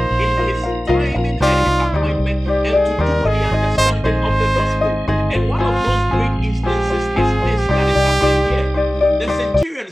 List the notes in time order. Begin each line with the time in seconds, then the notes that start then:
Already playing: F3 A#3 D#4 F4 A#4 C5 D#5 F5
0.11 A#1
0.37 F4 A#4 D#5 F5
0.63 F4 A#4 F5
0.87 C2 F4 A#4 D#5 F5
1.15 A#1 F4 A#4 F5
1.40 C2 C3 G3 D#4 F4 G4 C5 D5
1.67 C2 D#4 D5
1.92 D2 D#4 G4 C5 D5
2.19 C2
2.45 D#4 G4 C5 D5
2.73 D#4 G4 G#4 D5
2.98 D#2 D#4 G4 A#4 C5 D5
3.24 G#1 D#3 G#3 C4 D#4 G#4 D#5
3.51 G#1 D#4 G#4 C5 D#5
3.78 G#1 D#4 G#4 C5 D#5
4.03 A#1 D#4 G#4 C5 D#5
4.29 G#1
4.56 D#4 G#4 C5 D#5
4.81 D#4 G#4 D#5
5.08 G1 D#4 G#4 C5 D#5
5.33 G#1 F3 C4 F4 C5
5.58 C4 F4 G#4 C5
5.85 G#1 C4 C5
6.11 G#1 C4 F4 G#4 C5
6.38 A#1
6.63 C4 F4 G4 G#4 C5
6.90 C4 F4 C5
7.16 G#1 C4 F4 G#4 C5
7.42 A#1 C4 F4 C5
7.58 G4
7.69 C2 C3 G3 D#4 G4 C5 D5
7.95 C2 D#4 G4 D5
8.21 C2 D#4 G4 C5 D5
8.50 C2
8.74 D#4 G4 C5 D5
9.01 D#4 G4 D5
9.28 D2 D#4 G4 C5 D5
9.54 C2 D#4 G4 D5